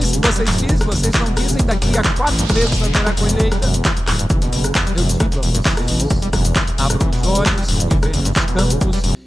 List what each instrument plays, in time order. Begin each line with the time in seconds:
Already playing: acid bass B2
0.01 fm bass E1, open hi-hat, shaker
0.13 acid bass D3, closed hi-hat, shaker
0.24 acid bass E2, kick, cross-stick, snare, clap, closed hi-hat, shaker
0.36 acid bass G3, closed hi-hat, shaker
0.47 fm bass D1, acid bass F#2, clap, open hi-hat, shaker
0.58 acid bass E2, closed hi-hat, shaker
0.69 fm bass F#1, acid bass E3, kick, closed hi-hat, shaker
0.81 acid bass E1, cross-stick, snare, closed hi-hat, shaker
0.92 fm bass F#1, acid bass E2, snare, open hi-hat, shaker
1.04 acid bass G2, closed hi-hat, shaker
1.14 acid bass E3, kick, snare, clap, closed hi-hat, shaker
1.26 acid bass B2, closed hi-hat, shaker
1.37 fm bass E1, cross-stick, open hi-hat, shaker
1.49 acid bass D3, closed hi-hat, shaker
1.59 acid bass E2, kick, closed hi-hat, noise sweep, shaker
1.71 acid bass G3, snare, closed hi-hat, shaker
1.82 fm bass E1, acid bass F#2, snare, open hi-hat, shaker
1.94 acid bass E2, cross-stick, closed hi-hat, shaker
2.04 acid bass E3, kick, snare, clap, closed hi-hat, shaker
2.16 acid bass E1, closed hi-hat, shaker
2.27 fm bass A1, acid bass E2, open hi-hat, shaker
2.39 acid bass G2, closed hi-hat, shaker
2.50 fm bass D1, acid bass E3, kick, cross-stick, snare, closed hi-hat, shaker
2.56 snare, shaker
2.61 acid bass B2, snare, closed hi-hat, shaker
2.67 snare, shaker
2.72 fm bass E1, kick, open hi-hat, shaker
2.84 acid bass D3, closed hi-hat, shaker
2.95 acid bass E2, kick, clap, closed hi-hat, shaker
3.07 acid bass G3, cross-stick, snare, closed hi-hat, shaker
3.17 fm bass E1, acid bass F#2, open hi-hat, shaker
3.29 acid bass E2, closed hi-hat, shaker
3.40 acid bass E2, kick, closed hi-hat, shaker
3.52 acid bass G3, cross-stick, snare, closed hi-hat, shaker
3.62 fm bass E1, acid bass F#2, open hi-hat, shaker
3.74 acid bass E2, closed hi-hat, shaker
3.85 acid bass E3, kick, snare, clap, closed hi-hat, shaker
3.97 acid bass E1, closed hi-hat, shaker
4.07 fm bass D1, acid bass E2, cross-stick, clap, open hi-hat, shaker
4.19 acid bass G2, closed hi-hat, shaker
4.30 fm bass F#1, acid bass E3, kick, closed hi-hat, shaker
4.42 acid bass B2, snare, closed hi-hat, shaker
4.53 fm bass F#1, snare, open hi-hat, shaker
4.64 acid bass D3, cross-stick, closed hi-hat, shaker
4.75 acid bass E2, kick, snare, clap, closed hi-hat, shaker
4.87 acid bass G3, closed hi-hat, shaker
4.98 fm bass E1, acid bass F#2, open hi-hat, shaker
5.09 acid bass E2, closed hi-hat, shaker
5.20 acid bass E3, kick, cross-stick, closed hi-hat, shaker
5.32 acid bass E1, snare, closed hi-hat, shaker
5.43 fm bass E1, acid bass E2, open hi-hat, shaker
5.55 acid bass G2, closed hi-hat, shaker
5.65 acid bass E3, kick, snare, clap, closed hi-hat, open hi-hat, shaker
5.77 acid bass B2, cross-stick, closed hi-hat, shaker
5.88 fm bass A1, open hi-hat, shaker
6.00 acid bass D3, closed hi-hat, shaker
6.10 fm bass E1, acid bass E2, kick, closed hi-hat, shaker
6.22 acid bass G3, closed hi-hat, shaker
6.33 fm bass E1, acid bass F#2, kick, cross-stick, open hi-hat, shaker
6.45 acid bass E2, closed hi-hat, shaker
6.56 acid bass E3, kick, snare, clap, closed hi-hat, shaker
6.67 acid bass E1, closed hi-hat, shaker
6.78 fm bass E1, acid bass E2, open hi-hat, shaker
6.90 acid bass G2, cross-stick, closed hi-hat, shaker
7.01 acid bass E3, kick, closed hi-hat, shaker
7.13 acid bass B2, snare, closed hi-hat, shaker
7.23 fm bass E1, open hi-hat, shaker
7.35 acid bass D3, closed hi-hat, shaker
7.46 acid bass E2, kick, cross-stick, snare, clap, closed hi-hat, shaker
7.58 acid bass G3, closed hi-hat, shaker
7.68 fm bass D1, acid bass F#2, open hi-hat, shaker
7.80 acid bass E2, closed hi-hat, shaker
7.91 fm bass F#1, acid bass E3, kick, closed hi-hat, shaker
8.03 acid bass E1, cross-stick, snare, closed hi-hat, shaker
8.14 fm bass F#1, acid bass E2, snare, open hi-hat, shaker
8.25 acid bass G2, closed hi-hat, shaker
8.36 acid bass E3, kick, snare, clap, closed hi-hat, shaker
8.48 acid bass B2, closed hi-hat, shaker
8.59 fm bass E1, cross-stick, open hi-hat, shaker
8.70 acid bass D3, closed hi-hat, shaker
8.81 acid bass E2, kick, closed hi-hat, shaker
8.93 acid bass G3, snare, closed hi-hat, shaker
9.04 fm bass E1, acid bass F#2, open hi-hat, shaker